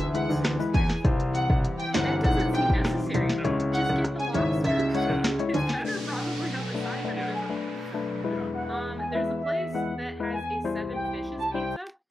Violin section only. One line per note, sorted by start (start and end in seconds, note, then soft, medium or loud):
0.14 0.28 F#5 medium
0.74 0.88 G#5 medium
1.34 1.48 F#5 medium
1.79 1.93 G5 medium
1.94 2.08 F#5 medium
2.24 2.38 F#5 medium
2.54 2.68 G5 medium
3.74 3.88 F#5 medium
4.19 4.33 G#5 medium
4.34 4.48 E5 medium
4.65 4.78 E5 loud
4.95 5.08 F#5 medium
5.54 5.68 G#5 medium
6.15 6.28 F#5 medium
6.60 6.73 G#5 medium
6.75 6.88 F#5 medium
7.05 7.18 F#5 medium
7.35 7.48 G#5 medium
8.55 8.68 F#5 medium
9.00 9.13 G#5 medium
9.15 9.28 E5 medium
9.44 9.58 E5 medium
9.74 9.88 F#5 medium
10.34 10.48 G#5 medium
10.94 11.08 G5 medium
11.39 11.53 A5 medium
11.55 11.68 G5 medium